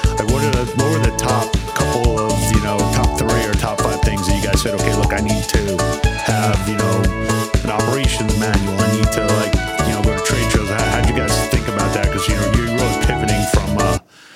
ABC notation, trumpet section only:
X:1
M:4/4
L:1/16
Q:"Swing 16ths" 1/4=120
K:Dlyd
V:1 name="Trumpet section"
z16 | z16 | z16 | g2 f2 e2 c2 c4 z4 |
z6 e2 e4 f3 z | A2 c4 f2 e2 c2 A3 z | A2 c2 e2 f6 z4 |]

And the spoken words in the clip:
like, what are the, what were the top couple of you know top three or top five things that you guys said? Okay, look, I need to have you know an operations manual. I need to like you know go to trade shows. How, how'd you guys think about that? Because you know you're really pivoting from. Uh,